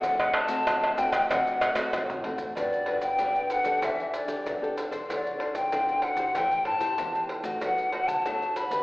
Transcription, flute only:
0.00 0.35 F#5 medium
0.34 1.00 A5 medium
0.98 1.29 G5 medium
1.29 1.89 F#5 medium
2.57 3.01 D5 medium
3.02 3.44 G5 loud
3.44 3.53 G5 medium
3.52 3.86 F#5 medium
3.84 4.15 E5 medium
4.15 4.74 D5 medium
5.11 5.54 D5 medium
5.55 6.05 G5 medium
6.04 6.39 F#5 medium
6.37 6.66 G5 loud
6.67 7.26 A5 loud
7.63 8.09 F#5 medium
8.08 8.59 A5 medium
8.57 8.83 B5 medium

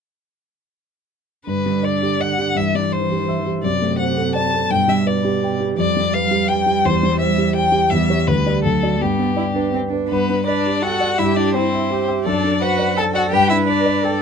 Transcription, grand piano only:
1.47 2.52 G2 soft
1.66 1.95 G3 soft
1.83 2.12 D5 soft
2.02 2.31 G4 soft
2.20 2.49 D5 soft
2.38 2.56 G4 soft
2.55 3.60 G2 soft
2.75 3.03 G3 soft
2.92 3.21 C5 soft
3.11 3.39 G4 soft
3.29 3.57 E5 soft
3.46 3.64 G4 soft
3.64 4.68 F#2 soft
3.82 4.10 A3 soft
3.99 4.28 C5 soft
4.17 4.46 A4 soft
4.35 4.64 D5 soft
4.54 4.71 A4 soft
4.70 5.74 G2 soft
4.88 5.17 G3 soft
5.06 5.35 B4 soft
5.24 5.53 G4 soft
5.43 5.71 G5 soft
5.60 5.78 G4 soft
5.79 6.82 F2 soft
5.97 6.25 G3 soft
6.15 6.43 B4 soft
6.31 6.60 G4 soft
6.49 6.78 G5 soft
6.66 6.85 G4 soft
6.85 7.89 E2 soft
7.03 7.31 G3 soft
7.20 7.49 C5 soft
7.38 7.67 G4 soft
7.55 7.84 G5 soft
7.72 7.91 G4 soft
7.92 8.26 E2 soft
8.09 8.26 G4 soft
8.09 8.26 C#5 soft
8.28 8.63 D2 soft
8.46 8.62 G4 soft
8.46 8.62 D5 soft
8.65 9.00 D2 soft
8.83 8.99 F#4 soft
8.83 8.99 D5 soft
9.02 10.08 G2 soft
9.19 9.48 B3 soft
9.36 9.66 D5 soft
9.56 9.85 B4 soft
9.74 10.03 G5 soft
9.93 10.11 B4 soft
10.11 11.16 G2 soft
10.29 10.58 D4 soft
10.48 10.77 D5 soft
10.66 10.95 G4 soft
10.84 11.12 G5 soft
11.00 11.19 D5 soft
11.19 12.23 G2 soft
11.37 11.66 E4 soft
11.55 11.84 C5 soft
11.73 12.02 E5 soft
11.91 12.19 G5 soft
12.08 12.26 E5 soft
12.26 13.30 F#2 soft
12.44 12.73 D4 soft
12.61 12.90 C5 soft
12.79 13.08 D5 soft
12.98 13.26 A5 soft
13.15 13.33 D5 soft
13.33 14.21 G2 soft
13.52 13.80 D4 soft
13.69 13.98 B4 soft
13.86 14.14 D5 soft
14.04 14.21 G5 soft

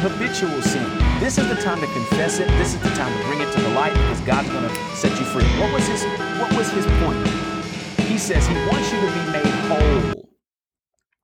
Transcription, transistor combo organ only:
0.09 0.26 E4 medium
0.23 0.25 F#4 medium
0.27 0.45 G4 medium
0.44 0.62 E4 medium
0.62 0.81 G4 medium
0.83 1.00 E4 medium
1.02 1.19 B3 loud
1.39 1.56 F#4 medium
1.57 1.74 G#4 medium
1.76 2.11 C#5 medium
2.12 2.30 G#4 medium
2.28 2.30 G4 medium
2.28 2.67 G#4 loud
2.82 2.84 F#4 medium
2.86 3.03 E4 medium
2.86 3.04 G4 medium
3.06 3.22 G#4 medium
3.06 3.22 B4 medium
3.24 3.40 B4 medium
3.24 3.41 D5 medium
3.39 4.09 G#4 medium
3.39 4.11 E5 medium
4.50 4.68 E4 loud
4.69 4.87 B4 medium
4.89 5.06 D5 medium
5.11 5.44 E5 loud
5.59 5.78 G#4 medium
5.59 5.61 A#4 medium
5.64 5.80 B4 loud
5.81 5.97 G#4 medium
5.81 5.98 B4 medium
6.00 6.16 G#4 medium
6.00 6.17 B4 medium
6.20 6.34 E4 medium
6.20 6.33 G4 medium
6.35 6.52 E4 medium
6.35 6.52 G4 medium
6.55 6.70 E4 medium
6.55 6.71 G4 medium
6.72 6.88 G#3 medium
6.72 6.89 E4 loud
6.90 7.06 G#3 medium
6.90 7.06 E4 loud
7.08 7.24 G#3 loud
7.08 7.25 E4 loud
7.22 7.25 D#4 medium
7.22 7.61 E4 loud
8.50 8.52 A#4 medium
8.55 8.71 G#4 medium
8.55 8.71 B4 loud
8.72 8.89 G#4 medium
8.72 8.89 B4 loud
8.91 9.07 G#4 medium
8.91 9.08 B4 loud
9.07 9.24 E4 medium
9.07 9.25 G4 loud
9.27 9.42 E4 medium
9.27 9.43 G4 medium
9.44 9.61 E4 medium
9.44 9.62 G4 loud
9.62 9.79 G#3 medium
9.62 9.80 E4 loud
9.81 9.98 G#3 medium
9.81 9.99 E4 loud
9.99 10.13 G#3 medium
9.99 10.13 E4 loud
10.10 10.13 D#4 medium

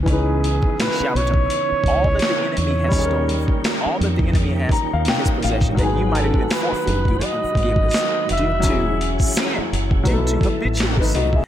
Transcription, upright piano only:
0.03 2.86 E3 medium
0.03 2.88 C#4 medium
0.09 2.89 D#4 medium
0.09 2.91 B4 medium
2.88 5.72 G3 medium
2.88 5.73 C#4 medium
2.95 5.75 D#4 medium
2.95 3.03 G#4 medium
3.05 5.80 A#4 medium
4.72 4.91 A#5 medium
4.93 5.06 F5 medium
5.08 5.40 G5 medium
5.44 5.76 F5 medium
5.75 8.58 F#3 medium
5.75 8.59 B3 medium
5.81 8.61 D#3 medium
5.81 8.63 G#5 medium
8.60 10.02 F#3 medium
8.60 10.03 C#4 medium
8.67 10.05 E4 medium
8.67 10.07 G#4 medium
10.04 11.44 F#3 medium
10.04 11.44 B3 medium
10.10 10.16 D#4 medium
10.10 10.45 A4 medium
10.17 10.46 E4 medium
11.00 11.14 D#4 soft
11.00 11.13 B4 medium
11.15 11.34 F#4 medium
11.15 11.34 D#5 medium
11.35 11.44 G#4 medium
11.35 11.44 E5 medium

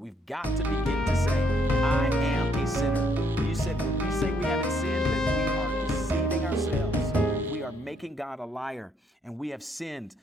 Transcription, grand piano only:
0.45 0.79 D#3 medium
0.45 0.79 D#4 medium
0.45 0.79 D#5 medium
0.86 1.03 G3 medium
0.86 1.04 G4 medium
0.86 1.04 G#4 medium
1.07 1.42 D#3 medium
1.07 1.42 D#4 medium
1.07 1.42 D#5 medium
1.49 1.83 G#3 medium
1.49 1.84 G#4 medium
1.49 1.84 C5 medium
1.91 2.25 C#3 medium
1.91 2.26 C#4 medium
1.91 2.26 C#5 medium
2.33 2.50 F3 medium
2.33 2.50 F4 medium
2.33 2.50 G#4 medium
2.54 2.71 F3 medium
2.54 2.71 F4 medium
2.54 2.72 G#4 medium
2.75 3.09 C#3 medium
2.75 3.10 C#4 medium
2.75 3.10 C#5 medium
3.17 3.51 E3 medium
3.17 3.51 E4 medium
3.17 3.51 G4 medium
3.59 3.76 D#3 medium
3.59 3.76 D#4 medium
3.59 3.76 D#5 medium
3.80 4.14 D#3 medium
3.80 4.14 D#4 medium
3.80 4.14 D#5 medium
4.22 4.39 G3 medium
4.22 4.39 G4 medium
4.22 4.39 G#4 medium
4.43 4.77 D#3 medium
4.43 4.77 D#4 medium
4.43 4.78 D#5 medium
4.85 5.19 G#3 medium
4.85 5.19 G4 medium
4.85 5.20 G#4 medium
5.27 5.61 D#3 medium
5.27 5.61 D#4 medium
5.27 5.61 D#5 medium
5.69 5.86 G3 medium
5.69 5.86 G4 medium
5.69 5.86 G#4 medium
5.89 6.07 G3 medium
5.89 6.07 G4 medium
5.89 6.07 G#4 medium
6.10 6.44 D#3 medium
6.10 6.45 D#4 medium
6.10 6.45 D#5 medium
6.52 6.86 G#3 medium
6.52 6.87 G4 medium
6.52 6.87 G#4 medium
6.94 7.11 D#3 medium
6.94 7.11 D#4 medium
6.94 7.11 D#5 medium
7.14 7.34 G#3 medium
7.14 7.34 D#4 medium
7.14 7.34 G4 medium
7.14 7.34 G#4 medium
7.14 7.34 C5 medium
7.14 7.35 D#5 medium

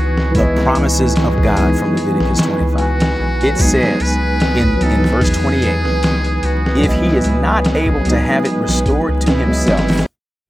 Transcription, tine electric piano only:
0.00 0.29 E3 medium
0.00 0.32 B3 medium
0.00 0.33 D#4 medium
0.32 1.50 E3 medium
0.32 1.52 G#3 medium
0.37 1.53 B3 medium
0.37 1.55 D#5 medium
1.54 3.53 E3 medium
1.54 3.55 G#3 medium
1.59 3.56 B3 medium
1.59 3.58 D#4 medium
3.56 4.75 F#3 medium
3.56 4.76 G#3 medium
3.61 4.77 B3 medium
3.61 4.79 D#4 medium
4.77 6.79 E3 medium
4.77 6.77 F#3 medium
4.83 6.80 B3 medium
4.83 6.81 D#4 medium
6.80 7.99 F#3 medium
6.80 8.00 G#3 medium
6.86 8.02 B3 medium
6.86 8.03 D#5 medium
8.01 9.42 F#3 medium
8.01 9.44 G#3 medium
8.07 9.45 B3 medium
8.07 9.47 D#4 medium
9.47 10.02 F#3 medium
9.47 10.03 G#3 medium
9.47 10.04 B3 medium
9.51 10.05 D#5 medium

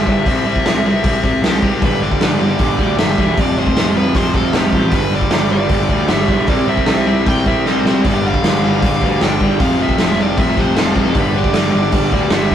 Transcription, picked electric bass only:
0.07 0.25 G1 medium
0.26 0.45 C2 medium
0.46 0.65 C2 medium
0.66 1.03 C2 medium
1.04 1.41 C2 medium
1.42 1.61 C2 medium
1.62 1.81 C2 medium
1.82 2.19 G1 medium
2.21 2.40 G1 medium
2.40 2.59 G1 medium
2.60 2.78 G1 medium
2.79 2.98 D2 medium
3.00 3.18 G1 medium
3.18 3.37 E1 medium
3.38 3.56 F1 loud
3.57 3.76 F1 medium
3.77 4.14 F1 medium
4.15 4.52 F1 medium
4.54 4.72 F1 loud
4.73 4.91 A1 medium
4.92 5.30 G1 medium
5.31 5.50 G1 medium
5.51 5.69 G1 medium
5.70 5.89 G1 medium
5.89 6.09 D2 medium
6.10 6.28 G1 medium
6.28 6.47 B1 medium
6.48 6.67 C2 medium
6.68 6.87 C2 medium
6.88 7.25 C2 medium
7.27 7.64 C2 medium
7.66 7.84 C2 medium
7.85 8.04 C2 medium
8.05 8.42 G1 medium
8.44 8.62 G1 medium
8.63 8.82 G1 medium
8.83 9.01 G1 medium
9.02 9.20 D2 medium
9.20 9.40 G1 loud
9.41 9.59 G1 medium
9.60 9.78 F1 medium
9.79 9.98 F1 medium
9.99 10.37 F1 medium
10.38 10.75 F1 medium
10.76 10.95 F1 medium
10.96 11.14 F1 medium
11.15 11.53 G1 loud
11.55 11.74 G1 medium
11.74 11.92 G1 medium
11.93 12.12 G1 medium
12.12 12.31 D2 medium
12.32 12.51 G1 medium
12.51 12.55 G1 medium

